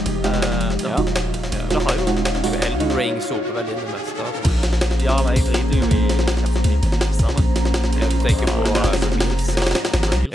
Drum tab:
CC |--------------------------------|--------------------------------|--------------------------------|x-------------------------------|
RD |x---x---x---x---x---x---x---x---|x---x---x---x---x-----x-x---x---|--------------------------------|x---x---x---x---x-x---x-x---x---|
HH |--------------------------------|--------------------o-----------|--------------------------------|--------------------o-----------|
SD |----o-o-o-o---o-------o-o-----o-|----o-o-o-o-o-o-o-o-----o-----o-|--------------------------------|----o-o-o-o---o---------o-----o-|
BD |o---------------------------o---|o-------------------o-------o---|--------------------------------|o-------------------o-------o---|

CC |--------------------------------|--------------------------------|--------------------------------|
RD |x---x---x---x---x---x---x---x---|x---x---x---x---x-x---x-x---x-x-|x-x-x---x---x---xxxxx-x-x-x-x---|
HH |--------------------------------|--------------------o-----------|--------------------------------|
SD |----o-o-o-o---o-------o-o-----o-|----o-o-o-o---o---------o---o-o-|o-o-o-o-o-o---o-ooooo-o-o-o-o---|
BD |o---------------------------o---|o-------------------o-----------|--------------------------------|